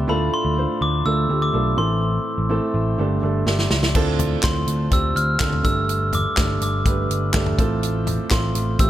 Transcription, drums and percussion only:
3.47 snare
3.59 snare
3.71 snare
3.83 snare
3.95 kick, crash
4.19 closed hi-hat, floor tom
4.43 kick, snare, clap, closed hi-hat
4.68 closed hi-hat
4.91 kick, closed hi-hat
5.17 closed hi-hat
5.40 kick, snare, clap, closed hi-hat
5.53 floor tom
5.65 kick, closed hi-hat
5.89 closed hi-hat
6.13 closed hi-hat, floor tom
6.37 kick, snare, clap, closed hi-hat
6.61 closed hi-hat
6.86 kick, closed hi-hat
7.11 closed hi-hat
7.34 kick, snare, clap, closed hi-hat
7.46 floor tom
7.59 kick, closed hi-hat
7.83 closed hi-hat
8.07 closed hi-hat, floor tom
8.31 kick, snare, clap, closed hi-hat
8.55 closed hi-hat
8.79 kick, closed hi-hat

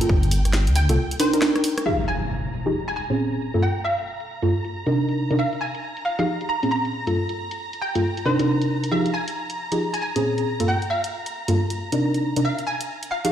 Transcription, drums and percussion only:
0.01 closed hi-hat
0.09 kick
0.23 closed hi-hat
0.31 open hi-hat
0.45 cross-stick, closed hi-hat
0.53 snare
0.67 closed hi-hat
0.76 open hi-hat
0.89 cross-stick, closed hi-hat
1.11 closed hi-hat
1.20 open hi-hat
1.33 closed hi-hat
1.42 cross-stick, snare
1.56 cross-stick, closed hi-hat
1.64 open hi-hat
1.78 cross-stick, closed hi-hat
2.22 closed hi-hat
2.44 closed hi-hat
2.66 closed hi-hat
3.10 closed hi-hat
3.32 closed hi-hat
3.54 closed hi-hat
3.76 closed hi-hat
3.98 closed hi-hat
4.20 closed hi-hat
4.42 closed hi-hat
4.64 closed hi-hat
4.87 closed hi-hat
5.09 closed hi-hat
5.31 closed hi-hat
5.53 closed hi-hat
5.75 closed hi-hat
5.97 closed hi-hat
6.19 closed hi-hat
6.41 closed hi-hat
6.63 closed hi-hat
6.85 closed hi-hat
7.07 closed hi-hat
7.29 closed hi-hat
7.51 closed hi-hat
7.73 closed hi-hat
7.95 closed hi-hat
8.17 closed hi-hat
8.39 closed hi-hat
8.62 closed hi-hat
8.84 closed hi-hat
9.06 closed hi-hat
9.28 closed hi-hat
9.50 closed hi-hat
9.72 closed hi-hat
9.94 closed hi-hat
10.16 closed hi-hat
10.38 closed hi-hat
10.60 closed hi-hat
10.82 closed hi-hat
11.04 closed hi-hat
11.26 closed hi-hat
11.48 closed hi-hat
11.70 closed hi-hat
11.92 closed hi-hat
12.14 closed hi-hat
12.36 closed hi-hat
12.59 closed hi-hat
12.81 closed hi-hat
13.03 closed hi-hat
13.25 closed hi-hat

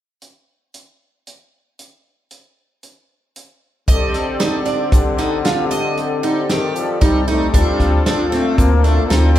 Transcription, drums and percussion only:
0.22 closed hi-hat
0.74 closed hi-hat
1.27 closed hi-hat
1.79 closed hi-hat
2.31 closed hi-hat
2.83 closed hi-hat
3.36 closed hi-hat
3.88 kick, closed hi-hat, shaker
4.14 snare, closed hi-hat
4.40 snare, closed hi-hat
4.66 closed hi-hat
4.92 kick, snare, closed hi-hat, shaker
5.19 snare, closed hi-hat
5.45 snare, closed hi-hat, shaker
5.71 closed hi-hat, shaker
5.98 closed hi-hat
6.24 closed hi-hat
6.50 snare, closed hi-hat
6.76 closed hi-hat, shaker
7.02 kick, closed hi-hat
7.28 closed hi-hat
7.54 kick, closed hi-hat, shaker
7.80 kick, snare, closed hi-hat, shaker
8.06 snare, closed hi-hat
8.33 snare, closed hi-hat
8.58 kick, closed hi-hat, shaker
8.85 snare, closed hi-hat
9.11 snare, closed hi-hat, shaker

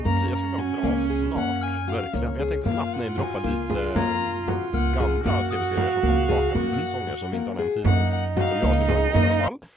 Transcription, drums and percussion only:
2.66 frame drum
3.18 frame drum
3.70 frame drum
3.96 frame drum
4.48 frame drum
5.00 frame drum
5.26 frame drum
5.77 frame drum
6.28 frame drum
6.55 frame drum
7.85 frame drum
8.37 frame drum
8.88 frame drum
9.14 frame drum

